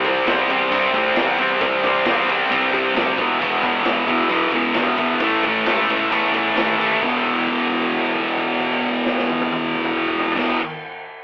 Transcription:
0.00 0.19 C2 medium
0.04 0.27 C3 medium
0.04 0.27 G3 medium
0.04 0.29 C4 medium
0.04 kick medium
0.04 ride medium
0.26 0.63 E2 medium
0.26 0.49 C3 medium
0.26 0.50 G3 medium
0.26 0.51 C4 medium
0.26 snare loud
0.26 ride medium
0.50 0.71 C3 medium
0.50 0.72 G3 medium
0.50 0.74 C4 loud
0.50 ride medium
0.71 0.90 G2 loud
0.71 0.94 C3 medium
0.71 0.95 G3 loud
0.71 ride medium
0.75 0.96 C4 loud
0.93 1.12 A2 medium
0.93 1.17 C3 medium
0.93 1.17 G3 medium
0.93 kick medium
0.93 ride medium
0.97 1.18 C4 loud
1.15 1.53 E2 medium
1.15 1.38 C3 medium
1.15 1.39 G3 medium
1.15 snare loud
1.15 ride medium
1.19 1.40 C4 medium
1.38 1.60 C3 medium
1.38 1.61 G3 medium
1.38 1.62 C4 medium
1.38 ride medium
1.61 1.98 A1 medium
1.61 1.82 C3 medium
1.61 1.83 G3 loud
1.61 1.85 C4 loud
1.61 kick loud
1.61 ride loud
1.83 2.06 C3 medium
1.83 2.08 G3 medium
1.83 2.09 C4 medium
1.83 kick medium
1.83 ride medium
2.05 2.43 E2 loud
2.05 2.27 C3 medium
2.05 2.29 G3 medium
2.05 snare loud
2.05 ride loud
2.10 2.30 C4 medium
2.29 2.49 C3 medium
2.29 2.50 G3 medium
2.29 2.51 C4 medium
2.29 ride medium
2.50 2.88 G2 medium
2.50 2.71 C3 medium
2.50 2.72 G3 medium
2.50 2.73 C4 loud
2.50 ride loud
2.72 2.93 C3 medium
2.72 2.94 G3 medium
2.72 2.95 C4 medium
2.72 kick medium
2.72 ride medium
2.94 3.13 D2 medium
2.94 3.17 C3 medium
2.94 3.17 G3 medium
2.94 3.17 C4 medium
2.94 snare loud
2.94 ride medium
3.17 3.37 E1 medium
3.17 3.38 E2 medium
3.17 3.39 B2 medium
3.17 3.41 E3 loud
3.17 kick loud
3.17 ride medium
3.39 3.77 E1 medium
3.39 3.61 E2 loud
3.39 3.62 B2 loud
3.39 3.64 E3 loud
3.39 ride medium
3.62 3.82 E2 medium
3.62 3.84 B2 medium
3.62 3.86 E3 medium
3.62 kick medium
3.62 ride medium
3.83 4.22 G#1 medium
3.83 4.06 E2 medium
3.83 4.06 B2 medium
3.83 4.08 E3 medium
3.83 snare loud
3.83 ride medium
4.07 4.28 E2 medium
4.07 4.29 B2 medium
4.07 4.31 E3 medium
4.07 ride medium
4.28 4.48 B1 medium
4.28 4.51 E2 medium
4.28 4.52 B2 loud
4.28 4.53 E3 loud
4.28 ride medium
4.51 4.71 C#2 medium
4.51 4.75 E2 medium
4.51 4.75 B2 medium
4.51 4.77 E3 medium
4.51 kick medium
4.51 ride medium
4.74 5.12 G#1 medium
4.74 4.97 E2 medium
4.74 4.98 B2 medium
4.74 snare loud
4.74 ride medium
4.78 5.00 E3 medium
4.98 5.20 E2 medium
4.98 5.20 B2 medium
4.98 5.22 E3 medium
4.98 ride medium
5.20 5.58 A1 medium
5.20 5.43 A2 medium
5.20 5.44 E3 medium
5.20 5.45 A3 loud
5.20 kick loud
5.20 ride medium
5.43 5.64 A2 medium
5.43 5.65 E3 medium
5.43 5.66 A3 medium
5.43 kick medium
5.43 ride medium
5.65 6.03 C#2 medium
5.65 5.87 A2 medium
5.65 5.89 E3 medium
5.65 5.89 A3 medium
5.65 snare loud
5.65 ride loud
5.88 6.10 A2 medium
5.88 6.11 E3 medium
5.88 6.12 A3 medium
5.88 ride medium
6.11 6.48 E2 medium
6.11 6.32 A2 medium
6.11 6.32 E3 medium
6.11 6.33 A3 loud
6.11 ride loud
6.33 6.54 A2 medium
6.33 6.55 E3 medium
6.33 6.56 A3 medium
6.33 kick medium
6.33 ride medium
6.55 6.94 D#2 medium
6.55 6.78 A2 medium
6.55 6.79 E3 medium
6.55 6.80 A3 medium
6.55 snare loud
6.55 ride medium
6.79 7.00 A2 medium
6.79 7.01 E3 medium
6.79 7.01 A3 medium
6.79 ride medium
7.01 10.28 E1 medium
7.01 10.36 E2 medium
7.01 10.38 B2 medium
7.01 10.40 E3 loud
7.01 kick loud
7.01 crash medium
7.25 kick medium
7.25 crash soft
7.37 crash soft
7.47 kick medium
7.47 crash soft
7.59 crash soft
7.70 kick medium
7.70 crash soft
7.82 crash soft
7.92 kick medium
7.92 crash soft
8.05 crash soft
8.15 kick medium
8.15 crash soft
8.28 crash soft
8.38 kick medium
8.38 crash soft
8.50 crash medium
8.60 kick medium
8.60 crash medium
8.73 crash medium
8.83 kick medium
8.83 crash medium
8.95 crash soft
9.06 snare medium
9.18 snare medium
9.29 high tom medium
9.41 high tom medium
9.52 high tom medium
9.64 mid tom medium
9.75 mid tom loud
9.85 mid tom loud
9.97 mid tom medium
10.07 mid tom medium
10.19 floor tom loud
10.32 floor tom loud
10.36 10.56 E1 medium
10.36 10.57 E2 medium
10.36 10.58 B2 loud
10.36 kick loud
10.36 snare loud
10.36 crash loud
10.40 10.59 E3 loud

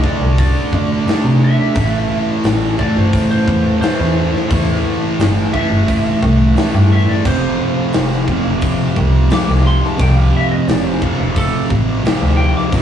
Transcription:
0.03 1.06 D3 medium
0.03 1.09 A3 medium
0.03 1.05 D4 medium
0.03 0.38 D5 medium
0.03 kick medium
0.21 0.53 C2 medium
0.38 1.06 D5 loud
0.38 kick loud
0.38 open hi-hat medium
0.73 1.05 F2 medium
0.73 kick medium
1.07 1.74 D3 medium
1.07 1.77 A3 medium
1.07 1.76 D4 medium
1.07 snare loud
1.07 open hi-hat medium
1.24 1.56 C3 medium
1.44 2.33 E5 loud
1.75 2.08 A1 loud
1.75 2.82 A2 loud
1.75 2.80 E3 medium
1.75 2.78 A3 loud
1.75 kick loud
1.75 open hi-hat medium
2.33 2.77 D5 loud
2.44 2.93 A1 loud
2.44 snare loud
2.44 open hi-hat medium
2.78 3.80 A2 medium
2.78 3.83 E3 medium
2.78 3.84 A3 loud
2.78 2.98 D5 medium
2.78 kick medium
2.96 3.28 G1 medium
2.96 3.30 C5 medium
3.13 kick loud
3.13 open hi-hat medium
3.31 3.80 C5 loud
3.47 3.80 E2 loud
3.47 kick medium
3.81 4.48 A2 medium
3.81 4.50 E3 medium
3.81 4.52 A3 medium
3.81 5.16 C5 loud
3.81 snare loud
3.81 open hi-hat medium
4.00 4.32 E2 medium
4.36 snare soft
4.49 4.83 E2 loud
4.49 5.52 A2 medium
4.49 5.55 E3 loud
4.49 5.53 A3 loud
4.49 kick loud
4.49 open hi-hat medium
5.19 5.52 G1 loud
5.19 snare loud
5.19 open hi-hat medium
5.39 snare soft
5.53 6.54 A2 medium
5.53 6.57 E3 medium
5.53 6.59 A3 medium
5.53 6.87 E5 loud
5.53 kick medium
5.71 6.03 G1 medium
5.88 kick loud
5.88 open hi-hat medium
6.23 6.55 C2 loud
6.23 kick medium
6.56 7.23 A2 medium
6.56 7.27 E3 medium
6.56 10.09 A3 medium
6.56 snare loud
6.56 open hi-hat medium
6.75 7.06 G2 medium
6.93 7.09 E5 loud
7.09 7.26 D5 medium
7.09 snare soft
7.24 7.57 F1 loud
7.24 8.31 F2 medium
7.24 8.27 C3 loud
7.24 8.27 F3 medium
7.24 8.60 C5 loud
7.24 kick loud
7.24 crash medium
7.93 8.42 F1 loud
7.93 snare loud
7.93 open hi-hat medium
8.12 snare soft
8.28 9.29 F2 medium
8.28 9.30 C3 medium
8.28 9.29 F3 medium
8.28 kick medium
8.45 8.77 E1 medium
8.62 kick loud
8.62 open hi-hat medium
8.96 9.29 C2 loud
8.96 kick medium
9.30 9.97 F2 medium
9.30 9.98 C3 medium
9.30 9.99 F3 medium
9.30 9.65 D6 medium
9.30 snare loud
9.30 open hi-hat medium
9.49 9.80 C2 medium
9.67 9.85 C6 loud
9.84 10.01 A5 medium
9.84 snare soft
9.98 10.31 C2 loud
9.98 10.99 F2 medium
9.98 11.00 C3 loud
9.98 11.00 F3 loud
9.98 10.16 G5 medium
9.98 kick loud
9.98 open hi-hat medium
10.16 10.33 F5 medium
10.37 10.52 E5 medium
10.51 10.67 D#5 medium
10.67 10.99 E1 medium
10.67 10.85 D5 loud
10.67 snare loud
10.67 open hi-hat medium
10.85 11.01 C5 loud
11.01 12.02 F2 medium
11.01 12.03 C3 medium
11.01 12.02 F3 medium
11.01 11.35 A4 medium
11.01 kick medium
11.20 11.51 E1 medium
11.36 11.70 A4 loud
11.36 kick loud
11.36 open hi-hat medium
11.70 12.02 A1 loud
11.70 kick medium
12.04 12.70 F2 medium
12.04 12.71 C3 medium
12.04 12.72 F3 medium
12.04 snare loud
12.04 open hi-hat medium
12.22 12.53 D2 medium
12.37 12.54 G5 loud
12.57 12.73 D6 medium
12.57 snare soft
12.72 12.81 E1 loud
12.72 12.81 E2 loud
12.72 12.81 B2 loud
12.72 12.81 E3 loud
12.72 kick loud
12.72 open hi-hat medium

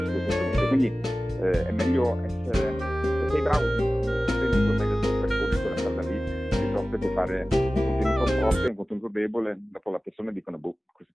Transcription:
0.00 0.51 F2 medium
0.00 0.52 F3 medium
0.00 0.26 C4 medium
0.00 0.26 D#4 medium
0.00 0.26 A4 medium
0.05 0.31 C5 medium
0.05 closed hi-hat soft
0.28 1.00 D4 medium
0.28 1.00 F4 medium
0.28 1.00 A4 medium
0.28 0.54 C#5 medium
0.28 kick soft
0.28 cross-stick medium
0.28 closed hi-hat soft
0.53 1.50 A#1 medium
0.53 1.51 A#3 soft
0.53 kick medium
0.53 closed hi-hat medium
0.58 0.72 D5 medium
0.80 closed hi-hat soft
1.04 1.54 D4 soft
1.04 1.54 F4 medium
1.04 1.54 A4 medium
1.04 cross-stick medium
1.04 closed hi-hat soft
1.29 kick soft
1.29 closed hi-hat soft
1.54 2.50 F2 medium
1.54 2.51 F3 soft
1.54 kick medium
1.54 closed hi-hat medium
1.79 2.50 D4 medium
1.79 2.50 F4 medium
1.79 2.50 A4 medium
1.79 cross-stick medium
1.79 closed hi-hat soft
2.04 closed hi-hat soft
2.29 kick soft
2.29 closed hi-hat soft
2.53 3.49 D#2 medium
2.53 3.51 D#3 medium
2.53 2.86 C#4 medium
2.53 2.86 G4 medium
2.53 2.86 C5 medium
2.53 kick medium
2.53 cross-stick medium
2.53 closed hi-hat medium
2.79 3.26 G4 medium
2.79 closed hi-hat soft
3.03 3.74 C#4 medium
3.03 3.74 G4 soft
3.03 3.74 C5 medium
3.03 closed hi-hat soft
3.28 3.59 G#4 medium
3.28 kick soft
3.28 closed hi-hat soft
3.53 4.49 A#1 medium
3.53 4.50 A#2 medium
3.53 kick medium
3.53 cross-stick medium
3.53 closed hi-hat medium
3.57 3.80 A#4 medium
3.78 4.24 C#4 medium
3.78 4.24 G4 medium
3.78 3.97 G4 soft
3.78 4.24 C5 medium
3.78 closed hi-hat soft
4.03 closed hi-hat soft
4.07 4.79 A#4 medium
4.28 4.98 C4 medium
4.28 4.99 F4 medium
4.28 4.99 A#4 medium
4.28 kick soft
4.28 cross-stick medium
4.28 closed hi-hat soft
4.53 5.48 G#1 medium
4.53 5.50 G#3 medium
4.53 kick medium
4.53 closed hi-hat medium
4.78 5.25 G#4 medium
4.78 closed hi-hat soft
5.02 5.73 C4 medium
5.02 5.73 F4 medium
5.02 5.73 A#4 medium
5.02 cross-stick medium
5.02 closed hi-hat soft
5.28 5.58 A#4 medium
5.28 kick soft
5.28 closed hi-hat soft
5.52 6.48 D#2 medium
5.52 6.49 D#3 medium
5.52 kick medium
5.52 closed hi-hat medium
5.56 5.79 C5 medium
5.76 6.47 C4 medium
5.76 6.48 F4 medium
5.76 5.96 G#4 soft
5.76 6.48 A#4 medium
5.76 cross-stick medium
5.76 closed hi-hat soft
6.02 closed hi-hat soft
6.06 6.79 C5 medium
6.27 kick soft
6.27 closed hi-hat soft
6.51 7.47 G1 medium
6.51 7.49 G3 soft
6.51 6.84 C#4 medium
6.51 6.84 F4 soft
6.51 6.84 A#4 medium
6.51 kick medium
6.51 cross-stick medium
6.51 closed hi-hat medium
6.77 closed hi-hat soft
7.01 7.49 C#4 soft
7.01 7.49 F4 soft
7.01 7.50 A#4 soft
7.01 closed hi-hat soft
7.27 kick soft
7.27 closed hi-hat soft
7.51 8.47 C2 medium
7.51 8.48 C3 medium
7.51 7.66 A#3 medium
7.51 7.66 E4 soft
7.51 7.66 G4 medium
7.51 kick medium
7.51 cross-stick medium
7.51 closed hi-hat medium
7.76 8.22 A#3 medium
7.76 8.22 E4 medium
7.76 8.22 G4 medium
7.76 closed hi-hat soft
8.01 8.18 E5 medium
8.01 closed hi-hat soft
8.17 8.30 D5 medium
8.26 8.68 C4 medium
8.26 8.68 D#4 medium
8.26 8.68 G#4 medium
8.26 8.44 C5 medium
8.26 kick soft
8.26 cross-stick medium
8.26 closed hi-hat soft
8.43 8.57 A4 medium
8.51 8.68 F2 medium
8.51 8.68 F3 medium
8.51 kick medium
8.51 closed hi-hat medium
8.51 shaker medium
8.55 8.68 A#4 medium

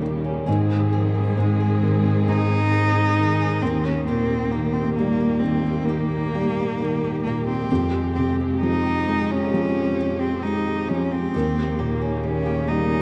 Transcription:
0.00 0.44 D#2 soft
0.00 0.44 D#2 medium
0.00 0.44 C#3 soft
0.00 0.02 D#3 soft
0.00 1.37 D#3 medium
0.00 7.67 D#3 medium
0.00 0.46 D#3 soft
0.00 0.49 G3 soft
0.00 0.56 A#3 soft
0.00 0.23 C#4 soft
0.00 0.44 G4 medium
0.00 0.47 G4 soft
0.24 0.56 C#4 soft
0.46 2.27 G#2 medium
0.46 1.37 G#2 soft
0.46 3.60 G#2 medium
0.46 3.60 C4 medium
0.46 0.91 G#4 medium
0.46 3.60 G#4 medium
0.70 1.82 C4 soft
0.93 1.82 D#3 soft
0.93 1.18 F3 medium
0.93 1.59 G#4 soft
1.15 1.40 G3 medium
1.15 2.05 D#4 soft
1.37 2.27 G#2 soft
1.37 3.17 G#3 medium
1.37 2.30 G#3 medium
1.60 2.27 G#4 soft
1.83 3.17 D#3 soft
1.83 2.49 C4 soft
2.06 2.96 D#4 soft
2.28 3.71 G#2 medium
2.28 3.58 G#2 soft
2.28 3.64 D#4 medium
2.28 2.72 G#4 medium
2.50 3.71 C4 soft
2.73 3.39 G#4 soft
2.96 3.85 D#4 soft
3.18 3.61 D#3 soft
3.18 3.62 G#3 soft
3.41 3.71 G#4 soft
3.62 7.67 D#2 medium
3.62 7.21 D#2 soft
3.62 4.06 D#3 medium
3.62 7.67 A#3 soft
3.62 3.86 C4 medium
3.62 13.01 G4 medium
3.84 4.06 C#4 medium
3.84 4.75 D#4 soft
4.07 5.85 A#2 soft
4.07 5.87 D#3 medium
4.07 4.52 C4 medium
4.07 4.52 G4 medium
4.31 4.98 A#3 soft
4.51 5.42 D#3 soft
4.51 4.75 A#3 medium
4.51 5.20 G4 soft
4.73 4.94 C4 medium
4.73 5.65 D#4 soft
4.95 5.41 A#3 medium
4.95 5.42 A#3 soft
5.00 6.33 G3 soft
5.21 5.89 G4 soft
5.39 5.87 C4 medium
5.43 6.80 D#3 soft
5.43 6.10 A#3 soft
5.66 6.56 D#4 soft
5.85 7.80 D#3 medium
5.85 7.23 A#3 medium
5.89 6.34 G4 soft
6.11 6.79 A#3 soft
6.35 7.67 G3 soft
6.35 7.04 G4 soft
6.57 7.47 D#4 soft
6.81 7.69 D#3 soft
6.81 7.25 A#3 soft
7.04 7.71 G4 soft
7.23 7.70 A#2 soft
7.23 7.45 A#3 medium
7.23 7.80 A#3 soft
7.48 8.12 C4 medium
7.48 7.80 D#4 soft
7.71 9.53 F2 medium
7.71 11.31 F2 medium
7.71 11.31 F2 soft
7.71 11.31 F3 soft
7.71 11.31 G#3 soft
7.71 8.16 G4 medium
7.94 9.08 G#3 soft
8.15 9.96 C3 soft
8.15 8.35 C4 medium
8.15 8.85 G4 soft
8.40 9.31 C4 soft
8.61 9.52 F3 soft
8.61 10.44 F3 soft
8.61 9.32 D#4 medium
8.86 9.54 G4 soft
9.08 10.43 G#3 soft
9.08 9.76 G#3 soft
9.31 10.22 C#4 medium
9.54 11.44 F2 medium
9.54 10.89 F3 soft
9.54 10.00 G4 soft
9.77 10.88 G#3 soft
10.00 10.67 G4 soft
10.21 10.44 C4 medium
10.21 11.11 C4 soft
10.43 11.34 F3 soft
10.43 11.32 G#3 soft
10.43 10.90 D#4 medium
10.67 11.34 G4 soft
10.88 11.34 F3 soft
10.88 11.44 G#3 soft
10.88 11.13 C#4 medium
11.12 11.81 C4 medium
11.12 11.44 C4 soft
11.34 13.01 D#2 medium
11.34 13.01 D#2 soft
11.34 13.01 C#3 soft
11.34 13.01 D#3 medium
11.34 13.01 D#3 soft
11.34 11.78 G4 medium
11.56 12.22 A#3 soft
11.79 13.01 A#2 soft
11.79 12.26 A#3 medium
11.79 12.45 G4 soft
12.02 12.90 C#4 soft
12.23 13.01 D#3 soft
12.23 12.66 A#3 soft
12.23 12.70 C#4 medium
12.46 13.01 G4 soft
12.68 13.01 G3 soft
12.68 13.01 A#3 soft
12.68 13.01 D#4 medium
12.91 13.01 C#4 soft

